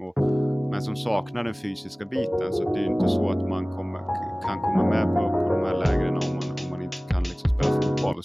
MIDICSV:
0, 0, Header, 1, 3, 480
1, 0, Start_track
1, 0, Tempo, 705882
1, 137, Time_signature, 4, 2, 24, 8
1, 5530, End_track
2, 0, Start_track
2, 0, Title_t, "Upright piano"
2, 0, Program_c, 0, 0
2, 112, Note_on_c, 0, 49, 79
2, 120, Note_on_c, 0, 56, 66
2, 129, Note_on_c, 0, 59, 64
2, 137, Note_on_c, 0, 63, 72
2, 145, Note_on_c, 0, 66, 88
2, 267, Control_c, 0, 64, 127
2, 949, Note_off_c, 0, 49, 0
2, 953, Note_off_c, 0, 56, 0
2, 958, Note_off_c, 0, 59, 0
2, 962, Note_off_c, 0, 63, 0
2, 966, Note_off_c, 0, 66, 0
2, 1464, Note_on_c, 0, 73, 54
2, 1468, Note_on_c, 0, 70, 46
2, 1566, Note_off_c, 0, 70, 0
2, 1569, Note_off_c, 0, 73, 0
2, 1576, Note_on_c, 0, 70, 64
2, 1582, Note_on_c, 0, 66, 55
2, 1702, Note_off_c, 0, 70, 0
2, 1706, Note_off_c, 0, 66, 0
2, 1714, Note_on_c, 0, 68, 56
2, 1718, Note_on_c, 0, 65, 53
2, 1806, Note_on_c, 0, 66, 66
2, 1812, Note_on_c, 0, 63, 53
2, 1814, Note_off_c, 0, 68, 0
2, 1816, Note_off_c, 0, 65, 0
2, 1935, Note_off_c, 0, 63, 0
2, 1937, Note_off_c, 0, 66, 0
2, 1945, Note_on_c, 0, 63, 59
2, 1951, Note_on_c, 0, 59, 48
2, 2038, Note_on_c, 0, 42, 72
2, 2050, Note_on_c, 0, 56, 71
2, 2058, Note_on_c, 0, 58, 72
2, 2066, Note_on_c, 0, 61, 69
2, 2067, Control_c, 0, 64, 0
2, 2073, Note_on_c, 0, 65, 76
2, 2175, Note_off_c, 0, 63, 0
2, 2178, Note_off_c, 0, 59, 0
2, 2202, Control_c, 0, 64, 127
2, 2778, Note_on_c, 0, 80, 63
2, 2872, Note_off_c, 0, 42, 0
2, 2878, Note_off_c, 0, 56, 0
2, 2882, Note_off_c, 0, 58, 0
2, 2886, Note_off_c, 0, 61, 0
2, 2890, Note_off_c, 0, 65, 0
2, 3001, Note_off_c, 0, 80, 0
2, 3020, Note_on_c, 0, 82, 61
2, 3142, Note_off_c, 0, 82, 0
2, 3152, Note_on_c, 0, 80, 69
2, 3231, Note_on_c, 0, 42, 78
2, 3244, Note_on_c, 0, 56, 69
2, 3250, Note_on_c, 0, 78, 66
2, 3251, Note_off_c, 0, 80, 0
2, 3252, Note_on_c, 0, 58, 72
2, 3257, Note_on_c, 0, 61, 72
2, 3266, Note_on_c, 0, 63, 68
2, 3310, Note_off_c, 0, 63, 0
2, 3310, Note_on_c, 0, 53, 84
2, 3476, Note_off_c, 0, 78, 0
2, 3503, Note_on_c, 0, 66, 60
2, 3505, Note_on_c, 0, 77, 70
2, 3507, Note_on_c, 0, 63, 50
2, 3523, Note_off_c, 0, 53, 0
2, 3624, Note_off_c, 0, 77, 0
2, 3626, Note_off_c, 0, 66, 0
2, 3628, Note_off_c, 0, 63, 0
2, 3629, Note_on_c, 0, 75, 66
2, 3631, Note_on_c, 0, 68, 60
2, 3634, Note_on_c, 0, 65, 52
2, 3729, Note_off_c, 0, 75, 0
2, 3732, Note_off_c, 0, 68, 0
2, 3734, Note_off_c, 0, 65, 0
2, 3735, Note_on_c, 0, 70, 64
2, 3737, Note_on_c, 0, 73, 64
2, 3738, Note_on_c, 0, 66, 54
2, 3862, Note_off_c, 0, 70, 0
2, 3863, Note_off_c, 0, 66, 0
2, 3866, Note_off_c, 0, 42, 0
2, 3867, Note_off_c, 0, 73, 0
2, 3873, Note_off_c, 0, 56, 0
2, 3877, Note_off_c, 0, 58, 0
2, 3877, Note_on_c, 0, 73, 58
2, 3879, Note_off_c, 0, 61, 0
2, 3879, Note_on_c, 0, 70, 52
2, 3967, Note_on_c, 0, 49, 75
2, 3976, Note_on_c, 0, 56, 69
2, 3985, Note_on_c, 0, 59, 70
2, 3986, Control_c, 0, 64, 0
2, 3993, Note_on_c, 0, 63, 67
2, 3999, Note_on_c, 0, 66, 90
2, 4101, Note_off_c, 0, 73, 0
2, 4103, Note_off_c, 0, 70, 0
2, 4106, Control_c, 0, 64, 127
2, 4797, Note_off_c, 0, 49, 0
2, 4801, Note_off_c, 0, 56, 0
2, 4805, Note_off_c, 0, 59, 0
2, 4810, Note_off_c, 0, 63, 0
2, 4813, Note_off_c, 0, 66, 0
2, 5170, Note_on_c, 0, 49, 83
2, 5179, Note_on_c, 0, 56, 68
2, 5187, Note_on_c, 0, 59, 68
2, 5196, Note_on_c, 0, 63, 69
2, 5203, Note_on_c, 0, 66, 84
2, 5530, Note_off_c, 0, 49, 0
2, 5530, Note_off_c, 0, 56, 0
2, 5530, Note_off_c, 0, 59, 0
2, 5530, Note_off_c, 0, 63, 0
2, 5530, Note_off_c, 0, 66, 0
2, 5530, End_track
3, 0, Start_track
3, 0, Title_t, "Drums"
3, 3978, Note_on_c, 9, 36, 95
3, 3984, Note_on_c, 9, 42, 75
3, 4046, Note_off_c, 9, 36, 0
3, 4052, Note_off_c, 9, 42, 0
3, 4225, Note_on_c, 9, 42, 56
3, 4293, Note_off_c, 9, 42, 0
3, 4362, Note_on_c, 9, 42, 30
3, 4430, Note_off_c, 9, 42, 0
3, 4471, Note_on_c, 9, 42, 58
3, 4539, Note_off_c, 9, 42, 0
3, 4707, Note_on_c, 9, 42, 57
3, 4775, Note_off_c, 9, 42, 0
3, 4832, Note_on_c, 9, 36, 97
3, 4900, Note_off_c, 9, 36, 0
3, 4928, Note_on_c, 9, 42, 74
3, 4996, Note_off_c, 9, 42, 0
3, 5066, Note_on_c, 9, 36, 81
3, 5134, Note_off_c, 9, 36, 0
3, 5187, Note_on_c, 9, 42, 56
3, 5255, Note_off_c, 9, 42, 0
3, 5317, Note_on_c, 9, 42, 34
3, 5385, Note_off_c, 9, 42, 0
3, 5423, Note_on_c, 9, 42, 58
3, 5491, Note_off_c, 9, 42, 0
3, 5530, End_track
0, 0, End_of_file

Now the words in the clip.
Och, men som saknar den fysiska biten. Så det är ju inte så att man kommer, kan komma med på, på de här lägren om man, om man inte kan liksom spela fotboll.